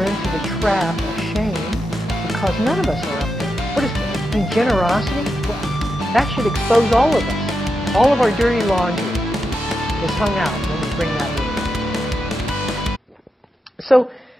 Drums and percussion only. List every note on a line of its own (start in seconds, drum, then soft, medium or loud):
0.07 snare loud
0.24 kick loud
0.24 open hi-hat medium
0.44 snare loud
0.62 kick loud
0.62 crash medium
0.81 snare loud
0.98 kick loud
0.98 open hi-hat medium
1.18 snare loud
1.36 kick loud
1.36 open hi-hat medium
1.56 snare loud
1.73 kick loud
1.73 open hi-hat medium
1.93 snare loud
2.10 kick loud
2.10 open hi-hat medium
2.30 snare loud
2.47 kick loud
2.47 open hi-hat medium
2.67 snare loud
2.84 kick loud
2.84 open hi-hat medium
3.03 snare loud
3.21 kick loud
3.21 open hi-hat medium
3.40 snare loud
3.58 kick loud
3.58 crash medium
3.77 snare loud
3.95 kick loud
3.95 open hi-hat medium
4.15 snare loud
4.32 kick loud
4.32 open hi-hat medium
4.52 snare loud
4.70 kick loud
4.70 open hi-hat medium
4.89 snare loud
5.07 kick loud
5.07 open hi-hat medium
5.26 snare loud
5.43 kick loud
5.43 open hi-hat medium
5.63 snare loud
5.81 kick loud
5.81 snare medium
6.01 snare medium
6.18 kick loud
6.18 snare medium
6.38 snare medium
6.55 kick loud
6.55 crash loud
6.75 snare loud
6.93 kick loud
6.93 ride medium
7.12 snare loud
7.21 kick loud
7.30 kick loud
7.30 ride medium
7.49 snare loud
7.67 kick loud
7.67 ride medium
7.87 snare loud
7.95 kick medium
8.04 kick medium
8.04 ride medium
8.23 snare loud
8.41 kick loud
8.41 ride medium
8.61 snare loud
8.69 kick medium
8.78 kick loud
8.78 ride medium
8.98 snare loud
9.15 kick loud
9.15 ride medium
9.34 snare loud
9.43 kick loud
9.52 kick loud
9.52 crash loud
9.71 snare loud
9.90 kick loud
9.90 ride medium
10.09 snare loud
10.17 kick medium
10.26 kick loud
10.26 ride medium
10.46 snare loud
10.64 kick loud
10.64 ride medium
10.83 snare loud
10.92 kick loud
11.01 kick loud
11.01 ride medium
11.20 snare loud
11.37 kick loud
11.37 ride medium
11.57 snare loud
11.66 kick loud
11.75 kick loud
11.75 ride medium
11.95 snare loud
12.12 kick loud
12.12 ride medium
12.31 snare loud
12.40 kick medium
12.48 kick medium
12.48 crash loud
12.68 snare loud
12.86 kick loud
12.86 ride medium